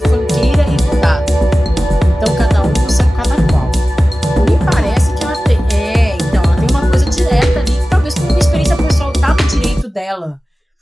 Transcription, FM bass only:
X:1
M:4/4
L:1/16
Q:"Swing 16ths" 1/4=122
K:Bm
V:1 name="FM bass" clef=bass
z3 B,,, z2 B,,, B,,, z2 D,, B,,, z A,,, F,,, F,,, | z3 B,,, z2 B,,, B,,,2 F,,, B,,, A,,, F,,, B,,, B,,, z | z3 B,,, z2 B,,, B,,, z4 z B,,, D,, z | z3 B,,, z2 B,,, B,,,2 F,,, B,,, A,,, F,,, B,,, B,,, z |
z3 B,,, z2 B,,, B,,, z2 D,, B,,, z A,,, F,,, F,,, |]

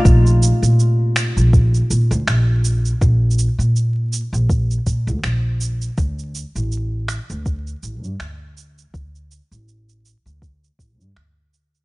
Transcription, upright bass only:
X:1
M:4/4
L:1/16
Q:"Swing 16ths" 1/4=81
K:Bb
V:1 name="Upright bass" clef=bass
B,,,2 z B,,3 z B,,,2 z B,, D,, B,,,3 z | B,,,2 z B,,3 z B,,,2 z B,, D,, B,,,3 z | D,,2 z A,,,3 z D,,2 z A,,, G,, D,,3 z | D,,2 z A,,,3 z D,,2 z A,,, G,, D,,3 z |]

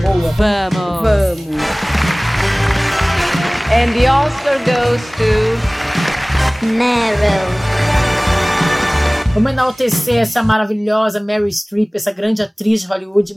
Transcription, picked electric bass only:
X:1
M:4/4
L:1/16
Q:"Swing 16ths" 1/4=91
K:Cm
V:1 name="Picked electric bass" clef=bass
B,,,2 z4 _D,, z4 =D,, z B,,, A,,, =A,,, | B,,, z F,, z3 D,, z B,,,2 z3 B,, z =A,,, | B,,,2 z4 _D,, z4 =D,, z B,,, A,,, =A,,, | B,,, z F,, z3 D,, z B,,,2 z3 B,, z =A,,, |]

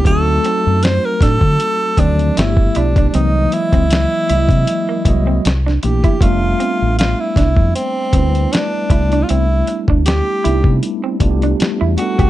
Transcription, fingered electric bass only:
X:1
M:4/4
L:1/16
Q:"Swing 16ths" 1/4=78
K:Flyd
V:1 name="Fingered electric bass" clef=bass
D,,2 z ^F,,2 z A,, D, z2 D,,2 G,,,2 B,,,2 | C,,2 z _D,,2 z C,, C, z2 C,,2 C,,2 _B,,, z | F,,,2 z A,,,2 z C,, F,, z2 D,,2 z2 C,,2 | C,,2 z D,,2 z C,, C, z2 C,,2 z E,, z C,, |]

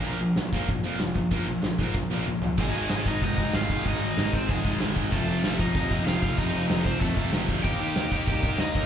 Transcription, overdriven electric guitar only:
X:1
M:4/4
L:1/8
Q:1/4=190
K:Ablyd
V:1 name="Overdriven electric guitar"
z8 | z8 | [A,A]3 [Ee] [Ee]2 [Ff] [Ff] | [Ee]3 [Cc] [A,A]2 z2 |
[=A,=A]3 [Ee] [Ee]2 [Ff] [Ff] | [Ee]3 [Cc] [=A,=A]2 z2 | [Gg]3 [Gg]3 [Ee]2 |]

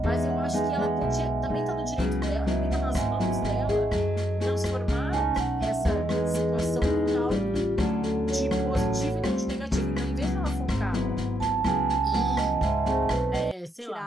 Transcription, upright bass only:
X:1
M:4/4
L:1/8
Q:1/4=124
K:C#m
V:1 name="Upright bass" clef=bass
E,,4 B,,,2 B,,,2 | C,,4 G,,,2 G,,,2 | F,,4 C,,2 B,,,2 | E,,4 E,,2 A,,,2 |
=D,,4 A,,,2 D,,2 | C,,4 G,,,2 G,,,2 | C,,4 C,,2 B,,,2 |]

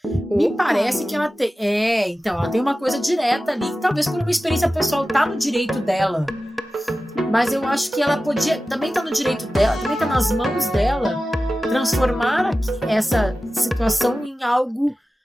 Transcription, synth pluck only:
X:1
M:4/4
L:1/16
Q:1/4=101
K:F#m
V:1 name="Synth pluck"
[A,B,EFG]2 z [A,B,EFG] z2 [A,B,EFG]2 z8 | [A,B,EF]3 [A,B,EF] z2 [A,B,EF]2 [A,B,EF]2 z [A,B,EF] z2 [A,B,EF]2 | [A,B,EFG]2 z [A,B,EFG] z2 [A,B,EFG]2 z8 | [A,B,EF]3 [A,B,EF] z2 [A,B,EF]2 [A,B,EF]2 z [A,B,EF] z2 [A,B,EF]2 |
[F,,A,B,EG]2 z [F,,A,B,EG] z2 [F,,A,B,EG]2 z8 | [A,B,EF]3 [A,B,EF] z2 [A,B,EF]2 [A,B,EF]2 z [A,B,EF] z2 [A,B,EF]2 |]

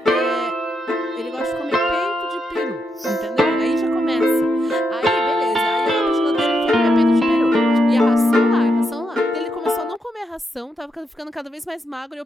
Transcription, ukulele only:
X:1
M:4/4
L:1/8
Q:"Swing" 1/4=72
K:F
V:1 name="Ukulele"
[EFAc]2 [EFAc] [EFc] [FAc]2 [EFAc] [EFc] | [EAc]2 [EAc] [EFc] [FAc]2 [EAc] [Fc] | [DAB]2 [DFAB] [DFA] [DFAB]2 [DFAB] [DFA] |]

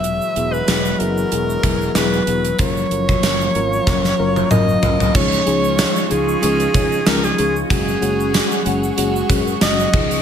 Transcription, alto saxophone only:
X:1
M:4/4
L:1/16
Q:"Swing 16ths" 1/4=94
K:Gblyd
V:1 name="Alto saxophone"
=e3 =B3 _B6 =B4 | d12 e4 | d6 A6 B A3 | A6 z6 e4 |]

